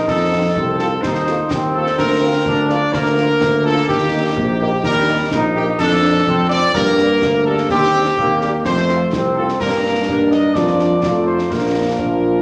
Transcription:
Already playing: trombone section D#4
0.07 tuba F2, trumpet section A4, concert bass drum, snare
0.31 french horn section F3 C4 F4
0.55 tuba C2, trombone section C4, concert bass drum
0.79 french horn section F3 C4 F4, trumpet section A4, snare
1.02 tuba D#2, trombone section D#4, trumpet section C5, concert bass drum, snare
1.15 snare
1.27 french horn section F3 A3 F4, snare
1.50 tuba D#2, trombone section C4, concert bass drum, snare
1.74 french horn section F3 A3 F4, trumpet section A4
1.86 snare
1.98 tuba D2, trumpet section A#4, concert bass drum, snare, crash
2.22 french horn section F3 A#3 F4
2.46 tuba D2, trombone section D4, concert bass drum
2.69 french horn section F3 A#3 F4, trumpet section D5, snare
2.93 tuba D2, trombone section A#3, trumpet section A#4, concert bass drum, snare
3.06 snare
3.17 french horn section F3 A#3 F4, snare
3.41 tuba D2, concert bass drum, snare
3.65 french horn section F3 A#3 F4, trumpet section A4
3.77 snare
3.88 tuba D#2, trumpet section G4, concert bass drum, snare
4.12 french horn section A#3 D#4
4.36 tuba A#1, concert bass drum
4.60 french horn section A#3 D#4, trumpet section G4
4.83 tuba D#2, trombone section G3, trumpet section A#4, concert bass drum, snare
5.08 french horn section A#3 D#4
5.31 tuba A#1, trombone section D#4, concert bass drum, snare
5.55 french horn section A#3 D#4, trumpet section G4
5.79 tuba F2, trombone section D4, trumpet section A4, concert bass drum, snare, crash
6.03 french horn section A3 D4
6.27 tuba F2, trombone section C4, concert bass drum
6.49 french horn section A3 D4, trumpet section D5, snare
6.74 tuba G2, trombone section A#3, trumpet section A#4, concert bass drum, snare
6.86 snare
6.98 french horn section G3 D4 G4, snare
7.22 tuba D2, concert bass drum, snare
7.46 french horn section G3 D4 G4, trumpet section A4
7.58 snare
7.69 tuba D#2, trombone section C4, trumpet section G4, concert bass drum, snare
7.94 french horn section G3 C4 G4
8.17 tuba D#2, trombone section A#3, concert bass drum
8.41 french horn section G3 C4 G4, trumpet section G4, snare
8.65 tuba F2, trombone section A3, trumpet section C5, concert bass drum, snare
8.77 snare
8.89 french horn section A3 C4 F4, snare
9.13 tuba C2, trombone section C4, concert bass drum, snare
9.35 french horn section A3 C4 F4, trumpet section A4
9.49 snare
9.60 tuba G2, trombone section A#3, french horn section A#3 D4, trumpet section A#4, concert bass drum, snare, crash
10.08 tuba G2, trombone section D4, french horn section D#4, concert bass drum
10.31 trumpet section D#5, snare
10.55 tuba F2, french horn section A#3 D4 F4, trumpet section D5, concert bass drum, snare
10.67 snare
10.79 snare
11.03 tuba F2, trombone section A3, french horn section A3 D#4 F4, concert bass drum, snare
11.27 trumpet section C5
11.39 snare
11.50 tuba A#1, trombone section A#3, french horn section A#3 D4 F4, trumpet section A#4, concert bass drum, snare
11.98 tuba A#1, euphonium F3, concert bass drum

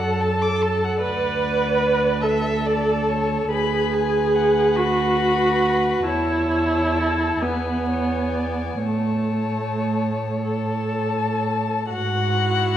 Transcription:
Already playing: cello F#2, viola A4, violin A5
0.00 violin F#5
0.21 violin A5
0.42 violin D6
0.62 violin A5
0.84 violin F#5
1.01 cello D2, viola B4, violin D5 F#5
2.21 viola A4, violin E5 A5
2.66 violin D5
3.09 violin C#5
3.51 cello D2, viola G#4, violin B4 B5
3.93 violin G#5
4.35 violin F#5
4.76 viola F#4, violin B5
6.07 cello E2, viola E4, violin C#5 A5
6.51 violin C#5
6.97 violin A4
7.40 cello E2, viola B3, violin B4 G#5
7.88 violin C#5
8.34 violin D5
8.85 cello A2, viola A3, violin C#5 A5
10.43 viola A4, violin A5
11.90 cello G#2, viola F#4, violin F#5
12.35 violin E4

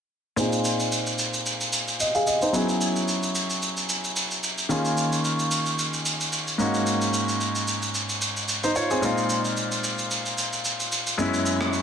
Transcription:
0.36 grand piano A#2 C4 D#4 F4 G#4, shaker
0.52 shaker
0.65 shaker
0.80 shaker
0.92 shaker
1.06 shaker
1.19 shaker
1.33 shaker
1.46 shaker
1.61 shaker
1.73 shaker
1.88 shaker
2.00 grand piano D#5, shaker
2.15 grand piano G#4 F5, shaker
2.27 grand piano D#5, shaker
2.42 grand piano D#4 C5, shaker
2.53 grand piano F#3 B3 C#4 E4 G#4, shaker
2.69 shaker
2.81 shaker
2.96 shaker
3.08 shaker
3.23 shaker
3.35 shaker
3.50 shaker
3.62 shaker
3.77 shaker
3.89 shaker
4.04 shaker
4.16 shaker
4.31 shaker
4.43 shaker
4.58 shaker
4.69 grand piano D#3 A#3 C#4 F4 G#4, shaker
4.85 shaker
4.97 shaker
5.12 shaker
5.24 shaker
5.39 shaker
5.51 shaker
5.66 shaker
5.79 shaker
5.93 shaker
6.06 shaker
6.20 shaker
6.32 shaker
6.47 shaker
6.58 grand piano G#2 A#3 C#4 D#4 F#4, shaker
6.74 shaker
6.86 shaker
7.01 shaker
7.13 shaker
7.28 shaker
7.41 shaker
7.55 shaker
7.67 shaker
7.82 shaker
7.95 shaker
8.09 shaker
8.21 shaker
8.36 shaker
8.48 shaker
8.63 grand piano D#4 C5, shaker
8.76 grand piano F4 C#5, shaker
8.90 grand piano C4 G#4, shaker
9.01 grand piano A#2 G#3 C4 D#4 F4, shaker
9.18 shaker
9.30 shaker
9.45 shaker
9.57 shaker
9.72 shaker
9.84 shaker
9.98 shaker
10.11 shaker
10.26 shaker
10.38 shaker
10.53 shaker
10.65 shaker
10.80 shaker
10.92 shaker
11.07 shaker
11.18 grand piano F#2 G#3 B3 C#4 E4, shaker
11.34 shaker
11.46 shaker
11.61 cross-stick, shaker
11.73 shaker

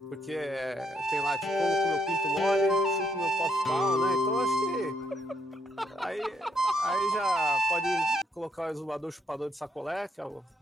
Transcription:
Already playing: guzheng C3
0.78 dizi G5
0.95 dizi A5
1.37 dizi A5
1.42 guzheng G3, dizi G5
2.07 dizi A5
2.37 guzheng G3, dizi G5
2.69 dizi C6
2.85 dizi A5
3.00 dizi G5
3.16 dizi A5
3.49 dizi C6
3.65 guzheng C3, dizi C6
3.81 dizi D6
3.96 dizi C6
4.32 dizi C6
6.56 dizi C6
6.73 dizi D6
6.89 dizi C6
7.22 dizi C6
7.36 dizi A5
7.83 dizi G5
7.99 dizi A5
8.15 dizi G5

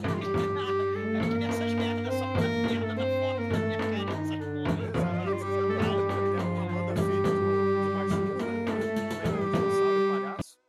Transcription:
0.04 double bass G2, cello section G3, trombone G3, clarinet G4, frame drum, darbuka dum
0.08 riq
0.14 clarinet F4
0.21 cello section G3, trombone G3, clarinet G4, riq
0.34 riq, frame drum, darbuka dum
0.66 trombone G3, cello section G3, clarinet G4, riq
0.80 riq, darbuka ka
0.94 cello section A3, clarinet A4
1.20 cello section A#3, trombone A#3, clarinet A#4, riq, frame drum, darbuka dum
1.37 darbuka ka
1.49 riq, darbuka tek, frame drum
1.67 riq
1.78 riq, darbuka tek, frame drum
1.93 riq, darbuka ka
2.08 trombone C4, cello section C4, clarinet C5, riq, darbuka ka
2.23 darbuka ka
2.35 trombone A#3, riq, frame drum, darbuka dum
2.40 cello section A#3, clarinet A#4
2.53 riq
2.64 frame drum
2.68 riq
2.82 trombone A3, cello section A3, clarinet A4
2.96 trombone C4, cello section C4, clarinet C5, riq
3.11 riq
3.38 trombone A#3, cello section A#3, clarinet A#4
3.50 trombone A3, cello section A3, clarinet A4, riq, frame drum, darbuka dum
3.67 darbuka ka
3.79 riq, darbuka tek, frame drum
3.95 trombone G3, cello section G3, riq
3.99 clarinet G4
4.08 trombone D#3, darbuka tek, frame drum
4.12 cello section D#3, clarinet D#4, riq
4.26 riq, darbuka ka
4.40 cello section D3, trombone D3, clarinet D4, riq, darbuka ka
4.54 darbuka ka
4.65 double bass G2, riq, frame drum, darbuka dum
4.84 riq
4.94 trombone F3, cello section F3, frame drum, darbuka dum
5.00 clarinet F4
5.24 cello section G3, trombone G3, clarinet G4, riq
5.33 cello section G3, clarinet F4
5.38 trombone G3, riq, darbuka ka
5.42 clarinet G4
5.67 cello section A3, clarinet A4
5.73 cello section A3, clarinet G4
5.78 cello section G3, trombone G3, clarinet A4, riq, frame drum
5.83 clarinet G4, darbuka dum
5.97 darbuka ka
6.09 riq, frame drum
6.25 riq
6.38 cello section F3, trombone F3, clarinet F4, riq, darbuka tek, frame drum
6.55 riq, darbuka ka
6.68 cello section F3, trombone F3, clarinet F4, riq, darbuka ka
6.84 darbuka ka
6.91 clarinet A4
6.96 cello section G3, trombone G3, clarinet G4, riq, frame drum, darbuka dum
7.11 riq, darbuka ka
7.24 riq, frame drum, darbuka dum
7.54 riq, darbuka ka
7.67 riq, darbuka ka
7.83 riq
8.10 riq, darbuka dum, frame drum
8.26 riq
8.33 trombone C4
8.39 cello section A#3, trombone A#3, clarinet A#4, riq, darbuka tek, frame drum
8.67 trombone A3, cello section A3, riq, darbuka tek, frame drum
8.71 clarinet A4
8.76 trombone G3
8.81 trombone A3, riq
8.96 riq
9.10 riq
9.24 trombone G3, cello section G3, clarinet G4, riq, frame drum, darbuka dum
9.41 riq
9.54 riq, frame drum, darbuka dum
9.84 darbuka ka
9.98 riq
10.12 riq, darbuka ka

